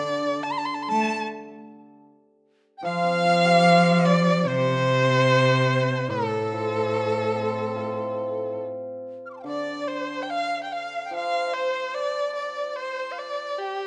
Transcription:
Already playing: D3 D5
0.43 A5
0.52 C6
0.58 A5
0.65 C6
0.74 A5
0.83 C6
0.88 A3 A5
2.78 G5
2.83 F3 F5
3.03 C4
3.24 F4
3.44 G4
3.64 C5
4.05 D5
4.46 C3 C5
5.70 C5
5.92 A5 C6
5.99 F5 G5
6.05 A2 D5
6.09 A4 C5
6.52 F3
6.92 A3
7.34 C4
7.76 F4
9.26 F6
9.30 C6 D6
9.37 G5 A5
9.43 D3 D5 F5
9.47 D5
9.88 C5
10.23 G5
10.29 F5
10.63 G5
10.72 F5
11.05 G5
11.11 F3 F5
11.15 F5
11.54 C5
11.94 D5
12.35 D5
12.76 C5
13.12 F5
13.19 D5
13.59 G4 G5

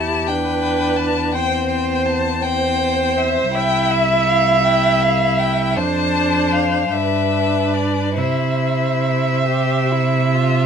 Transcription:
Already playing: E2 E4 G4 A5
0.27 D4 B4 G5
0.97 A5
1.32 C4 C5 G5
1.69 G5
2.06 A5
2.43 C4 C5 G5
3.18 E5
3.54 C2 E4 E5 G5
3.91 E5
4.28 F5
4.64 E4 G5
5.02 F5
5.39 G5
5.76 F2 D4 C5 A5
6.52 F5
6.92 G2 D4 B4 E5
7.74 D5
8.16 C3 E4 C5 E5
9.47 G4
9.91 E4
10.34 F4

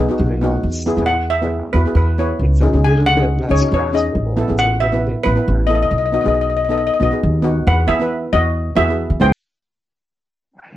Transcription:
0.09 B3 D#4 F#4
0.19 B1
0.41 B3 D#4 F#4
0.63 E2
0.86 B3 E4 G#4
0.97 E2 B3 E4 G#4
1.06 F#5
1.30 E5
1.42 B3 E4 G#4
1.73 E2 B3 E4 F#4 B4
1.86 B3 E4 G#4
1.95 E2 B4
2.18 B3 E4 B4 C#5
2.39 C#2
2.61 C#4 D#4 G#4
2.73 C#2 C#4 D#4 G#4
2.84 G#5
3.06 F#5
3.16 C#4 D#4 G#4
3.49 C#2 C#4 D#4 G#4 C#5
3.60 C#4 D#4 F#4
3.72 E2 C#5
3.93 C#4 D#4 G#4 D#5
4.15 A1
4.37 B3 E4 A4
4.48 A1 B3 E4 G#4
4.59 F#5
4.80 E5
4.92 B3 E4 B4
5.23 A1 B3 E4 B4
5.35 B3 E4 B4
5.48 A1
5.67 B3 E4 A4 D#5
5.75 D#5
5.83 D#5
5.91 B1 D#5
5.98 D#5
6.06 D#5
6.12 B3 D#4 F#4 D#5
6.21 B3 D#4 D#5
6.26 B1 G#4 D#5
6.34 D#5
6.41 D#5
6.50 D#5
6.57 D#5
6.65 D#5
6.69 B3 D#4 A4 D#5
6.78 D#5
6.87 D#5
6.94 D#5
7.00 B1 B3 D#4 F#4 D#5
7.11 B3 D#4 G#4
7.23 D#2
7.42 B3 D#4 F#4
7.67 E2 B4 F#5
7.87 B3 E4 G#4 E5
7.99 B3 E4 B4
8.33 E2 F#4 D#5
8.76 E2 B3 E4 F#4 G#4 E5
8.88 B3 E4 G#4
9.10 E3
9.20 C#2 B3 E4 G#4 C5 G5

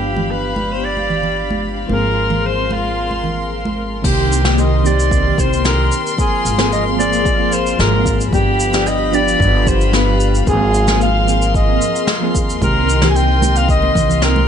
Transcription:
Already playing: G1 F3 B3 D4 G4 F5 B5
0.16 high conga, low conga
0.31 B4
0.56 high conga
0.72 C5
0.84 D5
0.97 high conga
1.10 low conga
1.23 low conga
1.50 high conga
1.86 G#1 F3 A#3 C6, high conga
1.90 C4 G#4 A#4
2.30 high conga, low conga
2.46 C5
2.71 F4, high conga
3.11 high conga
3.24 low conga
3.65 high conga
4.02 C2 D#3 A#3 C4 D#4 G4 A#4 C6, kick, crash, shaker
4.32 shaker
4.43 D#3 A#3 C4 G4, snare, shaker
4.58 D#5, shaker
4.83 D#3 A#3 C4 G4 D5, shaker
5.00 shaker
5.11 kick, shaker
5.23 D#3 A#3 C4 G4
5.38 C2 C5, kick, shaker
5.53 shaker
5.63 D#3 A#3 C4 G4 A#4, snare, shaker
5.92 shaker
6.07 shaker
6.17 F3 A#3 C4 G#4 F5, kick, shaker
6.45 G#1, shaker
6.57 F3 A#3 C4 G#4, snare, shaker
6.72 D#5, shaker
6.97 F3 A#3 C4 G#4 D5, shaker
7.13 shaker
7.26 kick, shaker
7.38 F3 A#3 C4 G#4
7.52 C5, shaker
7.67 shaker
7.77 G#1 F3 A#3 C4 G#4 A#4, snare, shaker
8.06 kick, shaker
8.21 shaker
8.31 G1 F3 B3 D4 G4 F5 B5, kick, shaker
8.60 shaker
8.71 F3 B3 D4 G4, snare, shaker
8.86 D#5, shaker
9.11 F3 B3 D4 G4 D5, shaker
9.28 shaker
9.40 G1, kick, shaker
9.52 F3 B3 D4 G4
9.67 C5, kick, shaker
9.81 shaker
9.91 F3 B3 D4 G4 B4, snare, shaker
10.20 shaker
10.35 shaker
10.45 G#1 F3 A#3 C4 G#4 A#4 C6, kick, shaker
10.74 shaker
10.86 F3 A#3 C4 G#4, snare, shaker
11.01 F5, shaker
11.26 F3 A#3 C4 G#4, shaker
11.42 shaker
11.54 D#5, kick, shaker
11.66 F3 A#3 C4 G#4
11.82 shaker
11.96 shaker
12.07 snare, shaker
12.20 F3 A#3 C4 G#4
12.35 D#2, kick, shaker
12.50 shaker
12.60 C2 D#3 A#3 C4 G4 A#4 D#5, kick, high conga, shaker
12.89 shaker
13.00 D#3 A#3 C4 G4, snare, high conga, low conga, shaker
13.10 G#5
13.16 G5, shaker
13.40 D#3 A#3 C4 G4, high conga, shaker
13.56 F5, shaker
13.69 D#5, kick, shaker
13.81 D#3 A#3 C4 G4, high conga
13.95 C2, kick, low conga, shaker
14.09 low conga, shaker
14.20 D#3 A#3 C4 G4 A#4, snare, shaker
14.36 high conga

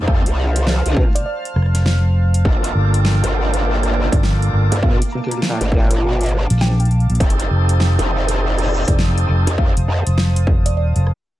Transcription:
Already playing: F2 C5 F5 A5
0.08 C4 D#4 G4 A4 F5 F6, kick
0.26 C2, closed hi-hat
0.56 closed hi-hat
0.67 snare
0.86 C2, closed hi-hat
0.97 kick
1.15 D5, closed hi-hat
1.26 D5
1.45 closed hi-hat
1.56 F1, cross-stick
1.62 cross-stick
1.66 cross-stick
1.75 cross-stick, snare, closed hi-hat
1.82 cross-stick, snare
2.34 closed hi-hat
2.45 G1 A#3 D4 F4 A4 G5 D6, kick
2.64 closed hi-hat
2.75 G1
2.94 closed hi-hat
3.05 snare
3.24 G1, closed hi-hat
3.54 closed hi-hat
3.83 cross-stick, closed hi-hat
3.94 D5, cross-stick
4.12 G1 D5, kick, closed hi-hat
4.23 snare
4.42 closed hi-hat
4.53 G1
4.72 G2, cross-stick, closed hi-hat
4.82 A#3 D4 F4 A4 F5 A5, kick
5.02 closed hi-hat
5.12 A#5
5.31 A#5, closed hi-hat
5.42 snare
5.61 G1, closed hi-hat
5.72 kick
5.91 closed hi-hat
6.21 closed hi-hat
6.23 closed hi-hat
6.26 closed hi-hat
6.31 cross-stick
6.50 A#1, snare, closed hi-hat
6.58 G5, snare
6.61 snare
6.71 snare
6.80 G5, closed hi-hat
6.85 closed hi-hat
6.91 closed hi-hat
7.00 closed hi-hat
7.10 A#1, closed hi-hat
7.15 closed hi-hat
7.20 F1 C4 D#4 G4 A4 C5 F5 D#6, kick, closed hi-hat
7.30 closed hi-hat
7.40 closed hi-hat
7.51 F1
7.69 closed hi-hat
7.80 snare
7.99 F1, closed hi-hat
8.28 closed hi-hat
8.59 cross-stick, closed hi-hat
8.69 D5, cross-stick
8.88 F1 D5, kick, closed hi-hat
8.99 snare
9.18 closed hi-hat
9.29 F1
9.47 F2, cross-stick, closed hi-hat
9.58 C4 D#4 G4 A4 F5, kick
9.77 F1, closed hi-hat
9.88 F2
10.07 F1, closed hi-hat
10.18 snare
10.36 closed hi-hat
10.47 kick
10.66 E1 D5, closed hi-hat
10.77 D5
10.96 F1, closed hi-hat
11.07 cross-stick

